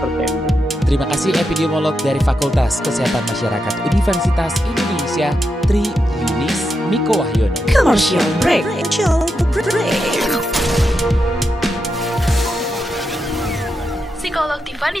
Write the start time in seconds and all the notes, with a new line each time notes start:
Already playing: D#2 D#3 A#3 D#4 F#4 A#4 F#5, sub drop
0.28 closed hi-hat
0.49 G#2 B3 G#4 D#5, kick
0.70 closed hi-hat
0.82 kick
1.13 closed hi-hat
1.35 snare
1.56 closed hi-hat
1.99 closed hi-hat
2.20 A#2 F3 D4 A#4 F5, kick
2.30 A#5
2.42 closed hi-hat
2.46 F5
2.53 kick
2.73 D6
2.85 closed hi-hat
3.06 snare
3.27 closed hi-hat
3.70 closed hi-hat
3.92 F2 B3 F4 G#4 B4, kick
4.13 closed hi-hat
4.25 kick
4.56 kick, closed hi-hat
4.70 G#5
4.78 snare
4.99 closed hi-hat
5.32 kick
5.42 closed hi-hat
5.63 D#2 D#3 A#3 D#4 F#4 A#4, kick
5.85 closed hi-hat
5.96 kick
6.13 F#5
6.28 closed hi-hat
6.49 snare
6.70 closed hi-hat
7.13 closed hi-hat
7.35 G#2 B3 G#4 D#5, kick
7.56 closed hi-hat
7.68 kick
7.99 closed hi-hat
8.20 snare
8.42 closed hi-hat
8.85 closed hi-hat
9.06 A#2 F3 D4 A#4 F5, kick
9.13 A#5
9.20 D6
9.28 F5, closed hi-hat
9.39 kick
9.70 closed hi-hat
9.92 snare
10.13 closed hi-hat
10.56 closed hi-hat
10.78 F2 B3 G#4, kick
10.99 closed hi-hat
11.11 kick
11.42 kick, closed hi-hat
11.63 A#2 D4 A#4 F5, snare
11.85 closed hi-hat
12.18 kick
12.27 D#4, kick, crash
12.34 A#4
12.62 F5